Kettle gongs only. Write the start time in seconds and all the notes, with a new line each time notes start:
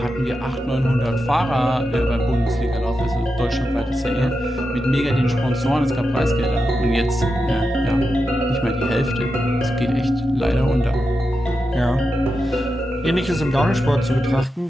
Already playing: A#1 A#4
0.29 B3
0.85 A#2
1.39 B3
1.93 A#4
1.98 A#1
2.46 B3
3.52 B3
4.05 B4
4.58 B3
5.11 A#2
5.64 B3
6.17 A#4
6.22 A#1
6.70 B3
7.75 B3
8.28 B4
8.81 B3
9.34 A#2
9.88 B3
10.40 A#4
10.45 A#1
10.94 B3
11.99 B3
12.53 B4
13.05 B3
13.59 A#2
14.12 B3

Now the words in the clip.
hatten wir 800, 900 Fahrer äh, beim Bundesligalauf, also deutschlandweite Serie, Ja. mit mega den Sponsoren, es gab Preisgelder und jetzt, äh, ja, nicht mal die Hälfte. Es geht echt leider unter. Ja. Ähnliches im Downhill-Sport zu betrachten.